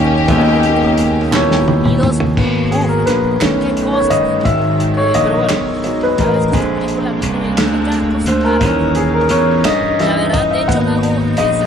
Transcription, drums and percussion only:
0, 0, Header, 1, 2, 480
1, 0, Start_track
1, 0, Tempo, 693642
1, 199, Time_signature, 6, 3, 24, 8
1, 8065, End_track
2, 0, Start_track
2, 0, Title_t, "Drums"
2, 196, Note_on_c, 9, 42, 73
2, 197, Note_on_c, 9, 36, 101
2, 265, Note_off_c, 9, 42, 0
2, 267, Note_off_c, 9, 36, 0
2, 436, Note_on_c, 9, 42, 47
2, 506, Note_off_c, 9, 42, 0
2, 675, Note_on_c, 9, 42, 60
2, 744, Note_off_c, 9, 42, 0
2, 919, Note_on_c, 9, 39, 88
2, 925, Note_on_c, 9, 38, 58
2, 989, Note_off_c, 9, 39, 0
2, 994, Note_off_c, 9, 38, 0
2, 1046, Note_on_c, 9, 38, 57
2, 1115, Note_off_c, 9, 38, 0
2, 1161, Note_on_c, 9, 48, 67
2, 1230, Note_off_c, 9, 48, 0
2, 1283, Note_on_c, 9, 47, 65
2, 1352, Note_off_c, 9, 47, 0
2, 1405, Note_on_c, 9, 45, 93
2, 1474, Note_off_c, 9, 45, 0
2, 1524, Note_on_c, 9, 43, 88
2, 1594, Note_off_c, 9, 43, 0
2, 1642, Note_on_c, 9, 36, 96
2, 1644, Note_on_c, 9, 49, 81
2, 1711, Note_off_c, 9, 36, 0
2, 1713, Note_off_c, 9, 49, 0
2, 1883, Note_on_c, 9, 42, 42
2, 1952, Note_off_c, 9, 42, 0
2, 2124, Note_on_c, 9, 42, 54
2, 2133, Note_on_c, 9, 38, 33
2, 2193, Note_off_c, 9, 42, 0
2, 2202, Note_off_c, 9, 38, 0
2, 2358, Note_on_c, 9, 39, 78
2, 2361, Note_on_c, 9, 42, 80
2, 2369, Note_on_c, 9, 38, 107
2, 2428, Note_off_c, 9, 39, 0
2, 2430, Note_off_c, 9, 42, 0
2, 2438, Note_off_c, 9, 38, 0
2, 2607, Note_on_c, 9, 42, 47
2, 2677, Note_off_c, 9, 42, 0
2, 2840, Note_on_c, 9, 42, 58
2, 2910, Note_off_c, 9, 42, 0
2, 3082, Note_on_c, 9, 36, 99
2, 3083, Note_on_c, 9, 42, 78
2, 3151, Note_off_c, 9, 36, 0
2, 3152, Note_off_c, 9, 42, 0
2, 3322, Note_on_c, 9, 42, 44
2, 3391, Note_off_c, 9, 42, 0
2, 3558, Note_on_c, 9, 42, 61
2, 3627, Note_off_c, 9, 42, 0
2, 3800, Note_on_c, 9, 39, 76
2, 3801, Note_on_c, 9, 42, 86
2, 3810, Note_on_c, 9, 38, 121
2, 3870, Note_off_c, 9, 39, 0
2, 3870, Note_off_c, 9, 42, 0
2, 3879, Note_off_c, 9, 38, 0
2, 4040, Note_on_c, 9, 42, 47
2, 4109, Note_off_c, 9, 42, 0
2, 4277, Note_on_c, 9, 42, 59
2, 4282, Note_on_c, 9, 36, 86
2, 4346, Note_off_c, 9, 42, 0
2, 4351, Note_off_c, 9, 36, 0
2, 4522, Note_on_c, 9, 36, 84
2, 4526, Note_on_c, 9, 42, 70
2, 4591, Note_off_c, 9, 36, 0
2, 4595, Note_off_c, 9, 42, 0
2, 4760, Note_on_c, 9, 42, 43
2, 4830, Note_off_c, 9, 42, 0
2, 4997, Note_on_c, 9, 42, 65
2, 5066, Note_off_c, 9, 42, 0
2, 5239, Note_on_c, 9, 42, 84
2, 5244, Note_on_c, 9, 39, 82
2, 5248, Note_on_c, 9, 38, 113
2, 5309, Note_off_c, 9, 42, 0
2, 5313, Note_off_c, 9, 39, 0
2, 5317, Note_off_c, 9, 38, 0
2, 5479, Note_on_c, 9, 42, 48
2, 5548, Note_off_c, 9, 42, 0
2, 5716, Note_on_c, 9, 42, 62
2, 5785, Note_off_c, 9, 42, 0
2, 5957, Note_on_c, 9, 42, 80
2, 5958, Note_on_c, 9, 36, 96
2, 6026, Note_off_c, 9, 42, 0
2, 6028, Note_off_c, 9, 36, 0
2, 6192, Note_on_c, 9, 42, 47
2, 6261, Note_off_c, 9, 42, 0
2, 6429, Note_on_c, 9, 42, 59
2, 6498, Note_off_c, 9, 42, 0
2, 6671, Note_on_c, 9, 42, 85
2, 6676, Note_on_c, 9, 39, 84
2, 6679, Note_on_c, 9, 38, 116
2, 6740, Note_off_c, 9, 42, 0
2, 6745, Note_off_c, 9, 39, 0
2, 6749, Note_off_c, 9, 38, 0
2, 6916, Note_on_c, 9, 42, 47
2, 6925, Note_on_c, 9, 38, 33
2, 6985, Note_off_c, 9, 42, 0
2, 6995, Note_off_c, 9, 38, 0
2, 7153, Note_on_c, 9, 42, 63
2, 7157, Note_on_c, 9, 36, 78
2, 7222, Note_off_c, 9, 42, 0
2, 7226, Note_off_c, 9, 36, 0
2, 7396, Note_on_c, 9, 36, 86
2, 7397, Note_on_c, 9, 42, 74
2, 7465, Note_off_c, 9, 36, 0
2, 7466, Note_off_c, 9, 42, 0
2, 7634, Note_on_c, 9, 42, 48
2, 7703, Note_off_c, 9, 42, 0
2, 7867, Note_on_c, 9, 42, 61
2, 7937, Note_off_c, 9, 42, 0
2, 8065, End_track
0, 0, End_of_file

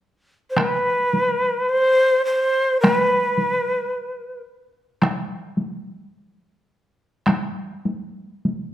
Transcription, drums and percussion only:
0, 0, Header, 1, 2, 480
1, 0, Start_track
1, 0, Tempo, 1138520
1, 236, Time_signature, 2, 2, 24, 8
1, 1192, Tempo, 1102941
1, 2632, Tempo, 1160542
1, 3709, End_track
2, 0, Start_track
2, 0, Title_t, "Taiko and cinematic ensemble drums"
2, 238, Note_on_c, 9, 37, 50
2, 238, Note_on_c, 9, 48, 47
2, 280, Note_off_c, 9, 37, 0
2, 280, Note_off_c, 9, 48, 0
2, 478, Note_on_c, 9, 48, 36
2, 520, Note_off_c, 9, 48, 0
2, 1196, Note_on_c, 9, 37, 49
2, 1196, Note_on_c, 9, 48, 50
2, 1240, Note_off_c, 9, 37, 0
2, 1240, Note_off_c, 9, 48, 0
2, 1434, Note_on_c, 9, 48, 36
2, 1477, Note_off_c, 9, 48, 0
2, 2146, Note_on_c, 9, 37, 45
2, 2146, Note_on_c, 9, 48, 47
2, 2189, Note_off_c, 9, 37, 0
2, 2189, Note_off_c, 9, 48, 0
2, 2386, Note_on_c, 9, 48, 37
2, 2429, Note_off_c, 9, 48, 0
2, 3099, Note_on_c, 9, 37, 47
2, 3099, Note_on_c, 9, 48, 47
2, 3140, Note_off_c, 9, 37, 0
2, 3140, Note_off_c, 9, 48, 0
2, 3342, Note_on_c, 9, 48, 40
2, 3384, Note_off_c, 9, 48, 0
2, 3589, Note_on_c, 9, 48, 39
2, 3631, Note_off_c, 9, 48, 0
2, 3709, End_track
0, 0, End_of_file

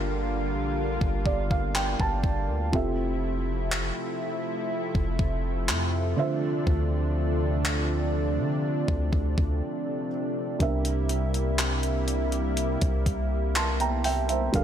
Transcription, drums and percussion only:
0, 0, Header, 1, 2, 480
1, 0, Start_track
1, 0, Tempo, 983607
1, 1334, Time_signature, 4, 2, 24, 8
1, 7141, End_track
2, 0, Start_track
2, 0, Title_t, "Drums"
2, 494, Note_on_c, 9, 36, 88
2, 543, Note_off_c, 9, 36, 0
2, 613, Note_on_c, 9, 36, 84
2, 662, Note_off_c, 9, 36, 0
2, 736, Note_on_c, 9, 36, 94
2, 784, Note_off_c, 9, 36, 0
2, 855, Note_on_c, 9, 39, 97
2, 904, Note_off_c, 9, 39, 0
2, 974, Note_on_c, 9, 36, 80
2, 1023, Note_off_c, 9, 36, 0
2, 1091, Note_on_c, 9, 36, 98
2, 1140, Note_off_c, 9, 36, 0
2, 1334, Note_on_c, 9, 36, 114
2, 1383, Note_off_c, 9, 36, 0
2, 1815, Note_on_c, 9, 39, 104
2, 1864, Note_off_c, 9, 39, 0
2, 2415, Note_on_c, 9, 36, 85
2, 2464, Note_off_c, 9, 36, 0
2, 2534, Note_on_c, 9, 36, 88
2, 2582, Note_off_c, 9, 36, 0
2, 2775, Note_on_c, 9, 39, 102
2, 2824, Note_off_c, 9, 39, 0
2, 3254, Note_on_c, 9, 36, 104
2, 3303, Note_off_c, 9, 36, 0
2, 3734, Note_on_c, 9, 39, 113
2, 3783, Note_off_c, 9, 39, 0
2, 4335, Note_on_c, 9, 36, 88
2, 4384, Note_off_c, 9, 36, 0
2, 4454, Note_on_c, 9, 36, 84
2, 4502, Note_off_c, 9, 36, 0
2, 4576, Note_on_c, 9, 36, 96
2, 4625, Note_off_c, 9, 36, 0
2, 5174, Note_on_c, 9, 36, 112
2, 5174, Note_on_c, 9, 42, 60
2, 5223, Note_off_c, 9, 36, 0
2, 5223, Note_off_c, 9, 42, 0
2, 5294, Note_on_c, 9, 42, 62
2, 5343, Note_off_c, 9, 42, 0
2, 5414, Note_on_c, 9, 42, 70
2, 5463, Note_off_c, 9, 42, 0
2, 5535, Note_on_c, 9, 42, 44
2, 5584, Note_off_c, 9, 42, 0
2, 5654, Note_on_c, 9, 42, 70
2, 5655, Note_on_c, 9, 39, 108
2, 5703, Note_off_c, 9, 42, 0
2, 5704, Note_off_c, 9, 39, 0
2, 5774, Note_on_c, 9, 42, 50
2, 5823, Note_off_c, 9, 42, 0
2, 5894, Note_on_c, 9, 42, 67
2, 5943, Note_off_c, 9, 42, 0
2, 6013, Note_on_c, 9, 42, 49
2, 6062, Note_off_c, 9, 42, 0
2, 6134, Note_on_c, 9, 42, 68
2, 6183, Note_off_c, 9, 42, 0
2, 6254, Note_on_c, 9, 42, 52
2, 6256, Note_on_c, 9, 36, 89
2, 6302, Note_off_c, 9, 42, 0
2, 6305, Note_off_c, 9, 36, 0
2, 6374, Note_on_c, 9, 36, 88
2, 6375, Note_on_c, 9, 42, 59
2, 6423, Note_off_c, 9, 36, 0
2, 6424, Note_off_c, 9, 42, 0
2, 6615, Note_on_c, 9, 42, 68
2, 6616, Note_on_c, 9, 39, 103
2, 6664, Note_off_c, 9, 39, 0
2, 6664, Note_off_c, 9, 42, 0
2, 6735, Note_on_c, 9, 42, 49
2, 6784, Note_off_c, 9, 42, 0
2, 6853, Note_on_c, 9, 46, 80
2, 6902, Note_off_c, 9, 46, 0
2, 6974, Note_on_c, 9, 42, 62
2, 7023, Note_off_c, 9, 42, 0
2, 7094, Note_on_c, 9, 36, 108
2, 7094, Note_on_c, 9, 42, 60
2, 7141, Note_off_c, 9, 36, 0
2, 7141, Note_off_c, 9, 42, 0
2, 7141, End_track
0, 0, End_of_file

